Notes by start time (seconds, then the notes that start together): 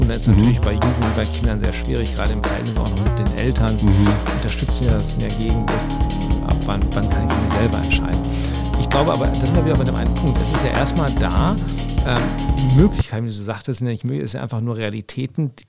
Already playing: A#3 C#4
0.02 D#1, kick, closed hi-hat
0.13 closed hi-hat
0.22 closed hi-hat
0.33 D#1, kick, closed hi-hat
0.43 closed hi-hat
0.53 D#2, closed hi-hat
0.63 D#2, kick, closed hi-hat
0.83 snare, clap
0.94 closed hi-hat
1.03 snare, clap
1.14 closed hi-hat
1.23 closed hi-hat
1.34 closed hi-hat
1.44 D#1, kick, closed hi-hat
1.64 A#1, kick, closed hi-hat
1.75 closed hi-hat
1.84 closed hi-hat
1.95 C#2, closed hi-hat
2.05 closed hi-hat
2.10 A#1
2.16 closed hi-hat
2.25 A#1, kick, closed hi-hat
2.45 snare, clap
2.56 closed hi-hat
2.65 closed hi-hat
2.76 A#1, kick, closed hi-hat
2.85 closed hi-hat
2.96 A#2, closed hi-hat
3.06 A#2, kick, closed hi-hat
3.26 A#1, kick, closed hi-hat
3.37 closed hi-hat
3.47 C#2, closed hi-hat
3.57 A#1, kick, closed hi-hat
3.67 closed hi-hat
3.78 closed hi-hat
3.87 A#1, kick, open hi-hat
4.07 snare, clap, hi-hat pedal
4.18 closed hi-hat
4.27 snare, clap
4.38 closed hi-hat
4.48 closed hi-hat
4.59 closed hi-hat
4.68 A#1, kick, closed hi-hat
4.75 closed hi-hat
4.82 closed hi-hat
4.88 D#1 D#3, kick, closed hi-hat
4.99 closed hi-hat
5.09 closed hi-hat
5.20 closed hi-hat
5.29 A#3, closed hi-hat
5.40 closed hi-hat
5.49 D#1 C#4, kick, closed hi-hat
5.69 D#4, snare, clap
5.80 closed hi-hat
5.90 C#4, closed hi-hat
6.01 D#1, kick, closed hi-hat
6.10 closed hi-hat
6.21 closed hi-hat
6.30 D#1 F#3, kick, closed hi-hat
6.51 D#1 D#3, kick, closed hi-hat
6.61 closed hi-hat
6.71 closed hi-hat
6.82 D#1, kick, closed hi-hat
6.91 A#3, closed hi-hat
7.02 D#2, closed hi-hat
7.11 D#2 C#4, kick, closed hi-hat
7.31 D#4, snare, clap
7.42 closed hi-hat
7.51 C#4, snare, clap
7.63 closed hi-hat
7.72 closed hi-hat
7.83 closed hi-hat
7.93 D#1 F#3, kick, closed hi-hat
8.13 A#1 A#2, kick, closed hi-hat
8.23 closed hi-hat
8.33 closed hi-hat
8.44 C#2, closed hi-hat
8.53 G#3, closed hi-hat
8.59 A#1
8.64 closed hi-hat
8.74 A#1 A#3, kick, closed hi-hat
8.94 C#4, snare, clap
9.04 closed hi-hat
9.14 A#3, closed hi-hat
9.25 A#1, kick, closed hi-hat
9.34 closed hi-hat
9.45 A#2, closed hi-hat
9.55 A#2 F3, kick, closed hi-hat
9.75 A#1 A#2, kick, closed hi-hat
9.86 closed hi-hat
9.95 C#2, closed hi-hat
10.06 A#1, kick, closed hi-hat
10.16 G#3, closed hi-hat
10.26 closed hi-hat
10.36 A#1 A#3, kick, open hi-hat
10.56 C#4, snare, clap, hi-hat pedal
10.67 closed hi-hat
10.76 A#3, snare, clap
10.87 closed hi-hat
10.96 closed hi-hat
11.07 closed hi-hat
11.17 A#1 F3, kick, closed hi-hat
11.24 closed hi-hat
11.30 closed hi-hat
11.37 D#1 D#3, kick, closed hi-hat
11.48 closed hi-hat
11.57 closed hi-hat
11.68 closed hi-hat
11.78 A#3, closed hi-hat
11.89 closed hi-hat
11.98 D#1 C#4, kick, closed hi-hat
12.18 D#4, snare, clap
12.29 closed hi-hat
12.38 C#4, closed hi-hat
12.49 D#1, kick, closed hi-hat
12.58 closed hi-hat
12.69 closed hi-hat
12.79 D#1 F#3, kick, closed hi-hat